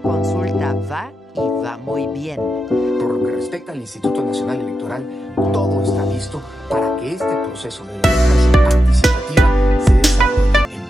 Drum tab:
CC |----------------|----------------|----------------|x---------------|
HH |----------------|----------------|----------------|x---x---x---x---|
SD |----------------|----------------|----------------|------o-----o---|
BD |----------------|----------------|----------------|o--o--o-o--o----|